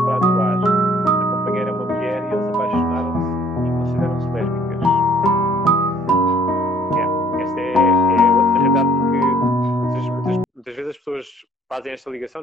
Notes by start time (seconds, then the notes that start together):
Already playing: B2 G#3 C#6
0.21 F#3 D#6
0.63 G#3 E6
1.05 D#4 D#6
1.47 G#3
1.89 D#4
2.31 G#3
2.54 B5
2.73 E2
3.15 E3
3.56 B2
3.98 E3
4.40 G3
4.82 E3 A#5
5.23 G3 B5
5.65 E3 D#6
6.07 F#2 B5
6.48 D#4
6.90 D#3 B5
7.33 D#4
7.75 F#2 A#5
8.16 A#3 A#5
8.58 C#3
9.00 A#3
9.22 B5
9.41 B2
9.83 D#4
10.25 F#3